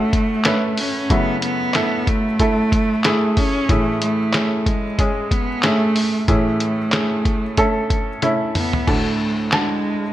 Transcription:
Already playing: A2 E3 A3 C#4 F#4 G#4
0.13 kick, closed hi-hat
0.45 A3 C#4 B4, snare, clap, closed hi-hat
0.77 C#4, open hi-hat
1.10 F#2 C#3 A3 B3 E4 F#4, kick, closed hi-hat
1.42 B3, closed hi-hat
1.74 A3 E4 A4, snare, clap, closed hi-hat
2.07 A3, kick, closed hi-hat
2.40 A3 E4 A4, kick, closed hi-hat
2.72 kick, closed hi-hat
3.04 A3 E4 G#4, snare, clap, closed hi-hat
3.37 C#4, kick, open hi-hat
3.69 A2 E3 A3 C#4 G#4, kick, closed hi-hat
4.02 A3, closed hi-hat
4.33 A3 C#4 G#4, snare, clap, closed hi-hat
4.66 G#3, kick, closed hi-hat
4.99 G#3 C#4 G#4, kick, closed hi-hat
5.31 B3, kick, closed hi-hat
5.63 A3 C#4 G#4, snare, clap, closed hi-hat
5.96 open hi-hat
6.28 A2 E3 A3 C#4 G#4, kick, closed hi-hat
6.60 closed hi-hat
6.92 A3 C#4 G#4, snare, clap, closed hi-hat
7.25 kick, closed hi-hat
7.57 A3 C#4 A4, kick, closed hi-hat
7.90 kick, closed hi-hat
8.22 A3 C#4 E4, closed hi-hat, high tom
8.55 B3, mid tom, open hi-hat
8.73 floor tom
8.87 D2 A2 A3 D4 F#4 A4, kick, crash
9.52 G#3 D4 F#4 A5, snare, clap

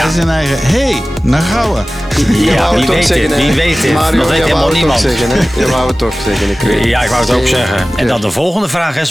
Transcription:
Already playing: F1 G#3 C4 D#4 G#4 D#5 D#6
0.11 closed hi-hat
0.22 F1 F3 C#4 F4 G#4 C#5 C#6, kick, closed hi-hat
0.34 closed hi-hat
0.46 open hi-hat
0.58 F1 F4 G#4 C#5 C#6, closed hi-hat
0.70 kick, snare, closed hi-hat
0.81 G#5, closed hi-hat
0.93 F1 F4 G#4 C#5 C#6, open hi-hat
1.05 closed hi-hat
1.17 kick, closed hi-hat
1.29 F1 F4 G#4 C#5 C#6, closed hi-hat
1.40 open hi-hat
1.52 F1 F4 G#4 C#5 D#5 C#6, closed hi-hat
1.64 kick, snare, closed hi-hat
1.76 F1 F4 G#4 D#5 D#6, closed hi-hat
1.88 open hi-hat
2.00 closed hi-hat
2.11 F1 F4 G#4 C#5 G5 C#6, kick, closed hi-hat
2.23 closed hi-hat
2.35 open hi-hat
2.47 F1 F4 G#4 C#5 G#5 C#6, closed hi-hat
2.58 G#5, kick, snare, closed hi-hat
2.70 F5, closed hi-hat
2.82 F1 F4 G#4 C#5 C#6, open hi-hat
2.94 closed hi-hat
3.06 kick, closed hi-hat
3.18 F1 F4 G#4 C#5 C#6, closed hi-hat
3.29 open hi-hat
3.41 F1 F4 G#4 C#5 C#6, closed hi-hat
3.53 kick, snare, closed hi-hat
3.65 F2 F4 G#4 D#5 D#6, closed hi-hat
3.77 open hi-hat
3.89 closed hi-hat
4.00 F1 D#4 G4 A#4 A#5, kick, closed hi-hat
4.12 closed hi-hat
4.24 open hi-hat
4.36 F1 D#4 G4 A#4 A#5, closed hi-hat
4.48 kick, snare, closed hi-hat
4.59 closed hi-hat
4.71 F1 D#4 G4 A#4 A#5, open hi-hat
4.83 closed hi-hat
4.95 kick, closed hi-hat
5.07 F1 D#4 G4 A#4 A#5, closed hi-hat
5.18 open hi-hat
5.30 F1 D#4 G4 A#4 A#5, closed hi-hat
5.42 kick, snare, closed hi-hat
5.54 F1 D#4 G4 C5 C6, closed hi-hat
5.66 open hi-hat
5.78 closed hi-hat
5.89 F1 D#4 G4 A#4 A#5, kick, closed hi-hat
6.01 closed hi-hat
6.13 open hi-hat
6.25 F1 D#4 G4 A#4 A#5, closed hi-hat
6.37 kick, snare, closed hi-hat
6.48 closed hi-hat
6.60 F1 D#4 G4 A#4 A#5, open hi-hat
6.72 closed hi-hat
6.84 kick, closed hi-hat
6.96 F1 D#4 G4 A#4 A#5, closed hi-hat
7.07 open hi-hat
7.19 F1 D#4 G4 A#4 A#5, closed hi-hat
7.31 kick, snare, closed hi-hat
7.43 F2 D#4 G4 C5 C6, closed hi-hat
7.55 open hi-hat
7.67 closed hi-hat
7.78 F1 F3 C4 F4 A4 C5 C6, snare, floor tom, open hi-hat

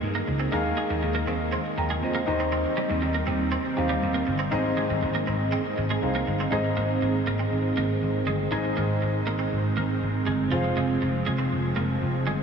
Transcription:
Already playing: D#3 G#3 A#3 D#4 G#4 A#4 D#5 F5 G#5
0.03 G2
0.15 A#3
0.28 C#2, muted clean electric guitar stroke
0.40 C4
0.52 D#2 D#3 A#3 D#4 G#4 A#4 F5
0.77 G#3
0.90 D#2, muted clean electric guitar stroke
1.03 D#2, muted clean electric guitar stroke
1.15 A#3
1.27 D#2 C4
1.53 C4
1.77 D#2 G5 A#5, muted clean electric guitar stroke
1.90 G#3
2.03 F2 C5 D#5
2.15 A#3
2.26 D#2 D#3 G3 C4 D#4 G4 C5 D#5, muted clean electric guitar stroke
2.40 C4
2.52 C4
2.77 G3
2.90 D#2, muted clean electric guitar stroke
3.02 D#2, muted clean electric guitar stroke
3.15 A#3
3.27 D#2 C4
3.52 C4
3.77 D#2 D#4 G4 C5 F5, muted clean electric guitar stroke
3.89 G3
4.03 D#2
4.14 A#3
4.27 G1, muted clean electric guitar stroke
4.39 C4
4.51 G#1 G#2 G#3 C4 D#4 G#4 C5 D#5
4.77 G#3
4.90 G#1, muted clean electric guitar stroke
5.03 G#1, muted clean electric guitar stroke
5.15 A#3
5.27 G#1 C4
5.52 C4
5.78 G#1, muted clean electric guitar stroke
5.90 G#3
6.02 C2 D#4 G#4 C5 F5
6.15 A#3
6.27 G1, muted clean electric guitar stroke
6.40 C4
6.51 G#1 G#2 D#3 G#3 C4 D#4 G#4 C5 D#5
6.64 muted clean electric guitar stroke
6.77 G#1 A#3
7.02 G#1, muted clean electric guitar stroke
7.27 G#1 A#3
7.39 C4
7.52 G#1
7.77 G#1 A#3
8.02 G#1
8.27 G1 G#3
8.51 G#1 G#2 G#3 D#4 G#4 C5 D#5
8.65 muted clean electric guitar stroke
8.77 G#1 A#3
9.02 G#1, muted clean electric guitar stroke
9.27 G#1 A#3
9.39 C4
9.53 G#1
9.77 G#1 A#3
10.02 G#1
10.27 G1 G#3
10.51 F1 F3 G#3 F4 G#4 C5 F5
10.64 muted clean electric guitar stroke
10.77 F1 G#3
11.02 F1, muted clean electric guitar stroke
11.26 F1 G#3
11.39 C4
11.53 F1
11.76 F1 A#3
12.02 F1
12.27 G1 G#3

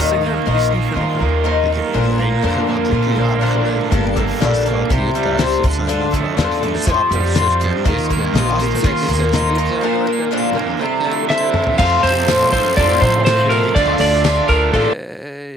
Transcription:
Already playing: D#2 D#3 F3 A#3 D#4
0.00 A#4
0.21 A#3 D#4 A#4
0.46 A#1 D#3 F3 A#3 D#4 A#4
0.70 A#3 D#4 A#4
0.94 D#3 F3 A#3 D#4 F4 A#4
1.19 D#2 A#3 D#4 A#4
1.44 D#3 F3 A#3 D#4 A#4
1.68 D#3 A#3 D#4 A#4
1.93 A#1 A#2 D3 F3 A#3 D4 A#4
2.18 F3 A#3 D4 A#4
2.42 F2 A#2 D3 F3 A#3 D4 A#4
2.67 F3 A#3 D4 A#4
2.91 A#2 F3 A#3 D4 F4 A#4
3.16 A#1 F3 A#3 D4 A#4
3.41 A#2 D3 F3 A#3 D4 A#4
3.66 D3 F3 A#3 D4 A#4
3.91 G1 G2 D3 G3 A#3 D4 A4, kick, closed hi-hat
4.16 G3 A#3 D4 A4, kick, closed hi-hat
4.40 A#1 G2 D3 G3 A#3 D4 A4, snare, closed hi-hat
4.65 G3 A#3 D4 A4, closed hi-hat
4.89 C2 C3 G3 C4 E4 G4, kick, closed hi-hat
5.14 C#2 G3 C4 E4 G4, closed hi-hat
5.38 C3 G3 C4 E4 G4, snare, closed hi-hat
5.63 D2 D3 D4 F4 A4, kick, closed hi-hat
5.87 D3 F3 D4 F4 A4, closed hi-hat
6.12 A3 D4 F4 A4, kick, closed hi-hat
6.37 E2 D3 F3 D4 F4 A4, snare, closed hi-hat
6.61 A3 D4 F4 A4, closed hi-hat
6.85 F2 F3 C4 F4 G4, kick, closed hi-hat
7.10 F2 G3 C4 F4 G4, closed hi-hat
7.34 F3 C4 F4 G4, snare, closed hi-hat
7.59 F3 C4 F4 G4, closed hi-hat
7.84 D#2 D#3 F3 A#3 F4 A#4, kick, closed hi-hat
8.09 A#3 F4 A#4, kick, closed hi-hat
8.33 A#1 D#3 F3 A#3 F4 A#4, snare, closed hi-hat
8.59 A#3 F4 A#4, closed hi-hat
8.83 D#3 F3 A#3 F4 A#4, kick, closed hi-hat
9.08 D#2 A#3 F4 A#4, closed hi-hat
9.33 D#3 F3 A#3 D#4 F4 A#4, snare, closed hi-hat
9.57 D#3 A#3 F4 A#4, closed hi-hat
9.82 A#2 D3 F3 A#3 D4 A#4
10.06 F3 A#3 D4 A#4
10.31 A#2 D3 F3 A#3 D4 A#4
10.55 F3 A#3 D4 A#4
10.79 C3 G3 C4 E4 A4
11.04 A3 C4 E4 A4
11.29 C3 G3 C4 E4 A4 E5, snare
11.54 E3 C4 E4 A4, mid tom
11.67 floor tom
11.78 F2 C3 F3 A3 C4 F4 A4 C5 F5 C6, kick, crash, tambourine
12.03 F2 C4 F4 A4 C5, tambourine, crash
12.27 F3 A3 C4 F4 A4, snare, tambourine, crash
12.41 tambourine
12.52 F3 A3 C4 F4 A4 C5, kick, tambourine, crash
12.77 F2 C3 F3 A3 C4 F4 A4 D5, kick, crash
13.01 A2 F3 A3 C4 F4 A4 C5, kick, crash
13.25 F3 A3 C4 F4 A4 C5, snare, tambourine, crash
13.49 F4 A4 A#4, tambourine, crash
13.53 C4
13.74 D2 D3 F3 A3 D4 F4 A4 D5 D6, kick, tambourine, crash
13.99 D2 D4 F4 A4 D5, tambourine, crash
14.24 D3 F3 A3 D4 F4 A4, snare, tambourine, crash
14.37 tambourine
14.48 D2 A3 D4 F4 A4 A#4, kick, tambourine, crash
14.73 A1 D3 F3 A3 D4 F4 A4, kick, crash

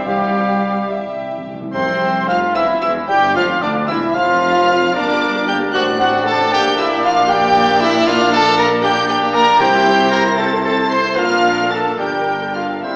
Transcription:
Already playing: C2
0.06 C3 G3 G4 F5
0.88 C3 G3 G4 E5
0.99 C3
1.06 C3
1.14 C3
1.22 C3
1.30 C3
1.38 C3
1.45 C3
1.54 C3
1.61 C3
1.73 C2 F2 C3 C4 C5 C6
2.26 F1 F2 F3 F4 F5 F6
2.54 E1 E2 E3 E4 E5 E6
2.80 E1 E2 E3 E4 E5 E6
3.07 G1 G2 G3 G4 G5 G6
3.34 F1 F2 F3 F4 F5 F6
3.62 D2 D3 D4 D5 D6
3.87 E1 E2 E3 E4 E5 E6
4.14 F1 F2 F3 F4 F5 F6
4.94 G1 G2 A#3 D4 A#4 D5 D6
5.10 D4 G4
5.23 A#3 A#4
5.36 D4 G4
5.46 A#3 G4 A#4 G5 G6
5.62 D4 G4
5.72 A1 A2 C4 F#4 C5 D5 F#5 F#6
5.88 D4 D5
5.99 C4 F#4 C5 F#5 F#6
6.15 D4 D5
6.24 A4 C5 A5 A6
6.28 C4
6.41 D4 D5
6.51 A#1 A#2 A#3 G4 D5 G5 G6
6.68 D4 A#4
6.76 E4 E5 E6
6.80 A#3 D5
6.94 D4 A#4
7.03 A#3 F4 D5 F5 F6
7.19 D4 A#4
7.27 G4 G5 G6
7.32 A#3 D5
7.45 D4 A#4
7.58 A#3 D5
7.70 D4 A#4
7.81 A#3 E4 D5 E5 E6
7.95 D4 A#4
8.06 A#3 D4 F4 D5 F5 F6
8.21 D4 F5
8.31 F4 A4 D5 A5 A6
8.47 D4 F5
8.57 F4 A#4 D5 A#5 A#6
8.71 D4 F5
8.82 A#3 D4 G4 D5 G5 G6
8.96 D4 A#4
9.07 A#3 G4 D5 G5 G6
9.23 D4 A#4
9.32 A#3 A#4 D5 A#5 A#6
9.48 D4 A#4
9.59 C2 C3 C4 E4 G4 C5 G5 G6
9.75 E4 E5
9.87 G4 C5
10.00 E4 E5
10.10 G4 A#4 C5 A#5 A#6
10.27 E4 E5
10.37 A3 C4 E4 A4 C5 A5 A6
10.53 E4 C5
10.64 C4 A4 A5 A6
10.79 E4 C5
10.90 C4 A4 C5 C6 C7
11.05 E4 C5
11.16 A#1 A#2 A#3 D4 F4 A#4 F5 F6
11.59 A3
11.70 A4 A5 A6
11.99 G1 G2 G3 D4 G4 A#4 G5 G6
12.43 A4
12.55 F4 F5 F6
12.83 C2 C3 G3 C4 E4 G4 C5 E5 E6

